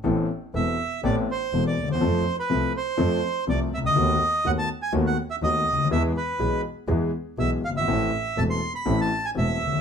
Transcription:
<<
  \new Staff \with { instrumentName = "Bandoneon" } { \time 4/4 \key a \minor \tempo 4 = 122 r4 e''4 d''8 c''8. d''8 c''16~ | c''8. b'8. c''4. d''8 e''16 dis''16~ | dis''4 fis''16 a''8 gis''8 fis''8 e''16 dis''4 | e''8 b'4 r4. e''8 f''16 e''16~ |
e''4 a''16 c'''8 b''8 a''8 gis''16 e''4 | }
  \new Staff \with { instrumentName = "Grand piano" } { \clef bass \time 4/4 \key a \minor <a,, a, e b c' a'>8 r8 <e,, e, e b c' a'>8 r8 <a,, a, e b c' a'>8 r8 <e,, e, e b c' a'>8 r32 d,32 dis,32 e,32 | <f, f a c' a'>8 r8 <c, c f a c' a'>8 r8 <f, f a c' a'>8 r8 <c, c f a c' a'>8 r32 c,32 cis,32 d,32 | <dis, dis a b fis'>8 r8 <dis, dis a b fis'>8 r8 <dis, dis a b fis'>8 r8 <dis, dis a b fis'>8 r32 cis,32 d,32 dis,32 | <e, e gis b gis'>8 r8 <b,, b, e gis b gis'>8 r8 <e, e gis b gis'>8 r8 <b,, b, e gis b gis'>8 r32 fis,,32 g,,32 gis,,32 |
<a,, a, e a c' a'>8 r8 <e,, e, e a c' a'>8 r8 <a,, a, e a c' a'>8 r8 <e,, e, e a c' a'>8 r32 d,32 dis,32 r32 | }
  \new Staff \with { instrumentName = "Double bass" } { \clef bass \time 4/4 \key a \minor a,,8 r8 e,,8 r8 a,,8 r8 e,,8 dis,8 | f,8 r8 c,8 r8 f,8 r8 c,8 cis,8 | dis,8 r8 dis,8 r8 dis,8 r8 dis,8 d,8 | e,8 r8 b,,8 r8 e,8 r8 b,,8 g,,8 |
a,,8 r8 e,,8 r8 a,,8 r8 e,,8 dis,8 | }
>>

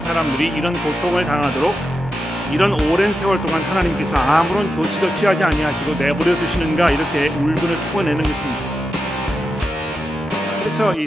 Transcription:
<<
  \new Staff \with { instrumentName = "Distorted electric guitar" } { \clef bass \time 4/4 \key c \minor \tempo 4 = 88 <bes, f bes>8 <bes, f>8 <bes, f bes>8 <bes, f>8 <f, c f>8 <f, c>8 <f, c f>8 <f, c>8 | <c g c'>8 <c g>8 <c g c'>8 <c g>8 <ees bes ees'>8 <ees bes>8 <ees bes ees'>8 <ees bes>8 | <bes, f bes>8 <bes, f>8 <bes, f bes>8 <bes, f>8 <f, c f>8 <f, c>8 <f, c f>8 <f, c>8 | <c g c'>8 <c g>8 <c g c'>8 <c g>8 <ees bes ees'>8 <ees bes>8 <ees bes ees'>8 <ees bes>8 | }
  \new Staff \with { instrumentName = "Fingered electric bass" } { \clef bass \time 4/4 \key c \minor bes,,8 bes,,8 bes,,8 bes,,8 f,,8 f,,8 bes,,8 bes,,8 | c,8 c,8 c,8 d,8 ees,8 ees,8 g,8 ees8 | bes,,8 bes,,8 bes,,8 e,,8 f,,8 f,,8 bes,,8 d,8 | c,8 c,8 c,8 d,8 ees,8 ees,8 g,8 ees8 | }
  \new DrumStaff \with { instrumentName = "Drums" } \drummode { \time 4/4 r4 r4 r4 r4 | <hho bd>8 hho8 <hho sn>8 <hho bd>8 <hho bd>8 hho8 <hho sn>8 hho8 | <hho bd>8 hho8 <hho sn>8 <hho bd>8 <hho bd>8 hho8 <hho sn>8 hho8 | <hho bd>8 hho8 <hho sn>8 <hho bd>8 <hho bd>8 hho8 <hho sn>8 hho8 | }
>>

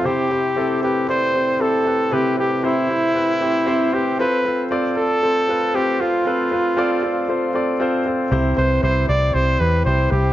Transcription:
<<
  \new Staff \with { instrumentName = "Trumpet" } { \time 4/4 \key f \lydian \tempo 4 = 116 g'4. g'8 c''4 a'4 | g'8 g'8 e'2~ e'8 g'8 | b'4 r8 a'4. g'8 f'8~ | f'2~ f'8 r4. |
r8 c''8 c''8 d''8 c''8 b'8 c''8 g'8 | }
  \new Staff \with { instrumentName = "Grand piano" } { \time 4/4 \key f \lydian <c' e' g' c''>8 <c' e' g' c''>8 <c' e' g' a'>8 <c' e' g' b'>8 <c' e' g' d''>8 <c' e' g' c''>8 <c' e' g' a'>8 <c' e' g' b'>8 | <c' e' g' b'>8 <c' e' g' a'>8 <c' e' g' c''>8 <c' e' g' c''>8 <c' e' g' b'>8 <c' e' g' c''>8 <c' e' g' c''>8 <c' e' g' b'>8 | <c' f' a' c''>8 <c' f' a' c''>8 <c' f' a' d''>8 <c' f' a' c''>8 <c' f' a' c''>8 <c' f' a' b'>8 <c' f' a' c''>8 <c' f' a' c''>8 | <c' f' a' b'>8 <c' f' a' b'>8 <c' f' a' d''>8 <c' f' a' c''>8 <c' f' a' c''>8 <c' f' a' d''>8 <c' f' a' c''>8 <c' f' a' c''>8 |
<c' e' g' c''>8 <c' e' g' b'>8 <c' e' g' c''>8 <c' e' g' d''>8 <c' e' g' c''>8 <c' e' g' c''>8 <c' e' g' c''>8 <c' e' g' c''>8 | }
  \new Staff \with { instrumentName = "Grand piano" } { \clef bass \time 4/4 \key f \lydian c4. r2 r8 | c4. r2 r8 | r1 | r1 |
c4. r2 r8 | }
  \new Staff \with { instrumentName = "Fingered electric bass" } { \clef bass \time 4/4 \key f \lydian r1 | r1 | r1 | r1 |
c,8 c,8 c,8 c,8 c,8 e,8 c,8 c,8 | }
>>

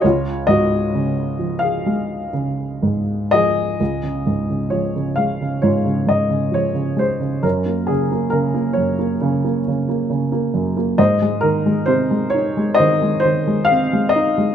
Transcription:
<<
  \new Staff \with { instrumentName = "Upright piano" } { \time 4/4 \key des \major \tempo 4 = 66 << { des''8 ees''4~ ees''16 f''4.~ f''16 ees''8~ | ees''8 r8 des''8 f''8 des''8 ees''8 des''8 c''8 | bes'8 aes'8 bes'8 des''4 r4. | ees''8 bes'8 c''8 des''8 ees''8 c''8 f''8 ees''8 | } \\ { f'8 ges'4~ ges'16 aes'4.~ aes'16 aes'8~ | aes'4. r8 f'2 | des'2 r2 | c''2 c''2 | } >> }
  \new Staff \with { instrumentName = "Upright piano" } { \clef bass \time 4/4 \key des \major des,8 aes,8 des8 f8 aes8 des8 aes,8 f8 | des,16 des16 aes,16 des16 f16 des16 aes16 des16 aes,16 des16 aes,16 des16 f16 des16 aes16 des16 | ges,16 bes16 des16 bes16 des16 bes16 ges,16 bes16 des16 bes16 des16 bes16 des16 bes16 ges,16 bes16 | aes,16 aes16 ees16 aes16 c16 aes16 ees'16 aes16 ees16 aes16 ees16 aes16 c'16 aes16 ees'16 aes16 | }
>>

